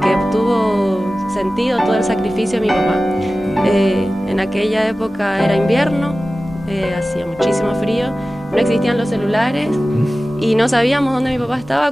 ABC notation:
X:1
M:4/4
L:1/8
Q:1/4=65
K:G
V:1 name="Grand piano"
[dgb]4 [dfa]2 [cdf]2 | [da]4 [ceg]3 c | [GBe]2 [GBd]4 z2 |]
V:2 name="Grand piano" clef=bass
[G,,G,B,D]4 [G,,F,CD]2 [G,,F,CD]2 | [G,,G,B,D]4 [E,,G,CG]4 | [D,,G,B,]2 [D,,G,B,]2 [D,,A,DF]4 |]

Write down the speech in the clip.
que tuvo sentido todo el sacrificio de mi papá. Eh, en aquella época era invierno, eh, hacía muchísimo frío, no existían los celulares y no sabíamos dónde mi papá estaba